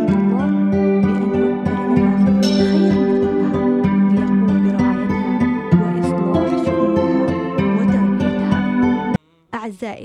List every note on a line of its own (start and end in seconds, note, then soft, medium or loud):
0.00 0.13 A3 soft
0.00 0.39 D4 soft
0.00 0.13 F4 soft
0.08 1.96 G3 medium
0.39 1.33 D4 soft
0.72 2.59 G4 soft
1.03 1.65 B3 soft
1.34 2.26 D4 soft
1.65 2.90 B3 soft
1.96 3.82 G3 medium
2.26 2.42 C4 soft
2.42 3.20 D4 soft
2.59 3.90 G4 soft
2.90 3.53 B3 soft
3.22 3.90 D4 soft
3.53 3.90 B3 soft
3.84 5.71 G3 medium
4.17 4.78 B3 soft
4.48 5.78 D4 soft
4.79 5.39 B3 medium
5.09 6.95 A4 soft
5.40 5.77 B3 medium
5.71 7.58 F3 medium
6.03 6.65 C4 soft
6.34 7.64 E4 medium
6.66 7.26 C4 medium
6.96 7.64 A4 medium
7.28 7.64 C4 medium
7.58 9.16 G3 medium
7.88 8.51 B3 soft
8.20 9.16 D4 medium
8.51 9.13 B3 medium
8.82 9.16 A4 medium